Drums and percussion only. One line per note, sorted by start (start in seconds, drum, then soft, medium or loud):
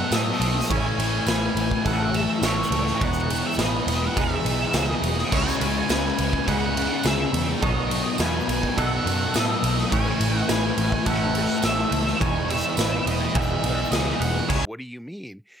0.12 snare loud
0.12 ride loud
0.12 tambourine loud
0.42 ride medium
0.70 kick loud
0.70 ride medium
1.00 ride medium
1.27 snare loud
1.27 ride medium
1.27 tambourine medium
1.57 ride medium
1.71 kick medium
1.86 kick loud
1.86 ride medium
2.14 ride medium
2.43 snare loud
2.43 ride medium
2.43 tambourine loud
2.72 ride medium
2.87 snare soft
3.01 kick loud
3.01 ride medium
3.30 ride medium
3.59 snare loud
3.59 ride loud
3.59 tambourine medium
3.88 ride medium
4.17 kick loud
4.17 ride loud
4.46 ride medium
4.73 snare loud
4.73 ride loud
4.73 tambourine medium
5.03 ride medium
5.19 snare soft
5.32 kick loud
5.32 crash loud
5.61 ride medium
5.89 snare loud
5.89 ride loud
5.89 tambourine loud
6.18 ride medium
6.33 kick medium
6.48 kick loud
6.48 ride loud
6.77 ride medium
7.04 snare loud
7.04 ride medium
7.04 tambourine loud
7.34 ride medium
7.62 kick loud
7.62 ride medium
7.91 ride medium
8.18 snare loud
8.18 ride loud
8.18 tambourine medium
8.49 ride medium
8.63 kick medium
8.78 kick loud
8.78 ride loud
9.07 ride medium
9.34 snare loud
9.34 ride loud
9.34 tambourine medium
9.64 ride medium
9.78 snare soft
9.92 kick loud
9.92 ride loud
10.21 ride medium
10.49 snare loud
10.49 ride loud
10.49 tambourine loud
10.78 ride medium
10.92 kick medium
11.06 kick loud
11.06 ride loud
11.35 ride medium
11.62 snare loud
11.62 ride medium
11.62 tambourine loud
11.92 ride medium
12.07 snare soft
12.21 kick loud
12.21 ride medium
12.50 ride medium
12.77 snare loud
12.77 ride medium
12.77 tambourine loud
13.07 ride medium
13.35 kick loud
13.35 ride loud
13.64 ride medium
13.92 snare loud
13.92 ride loud
13.92 tambourine loud
14.22 ride medium
14.50 kick loud
14.50 crash loud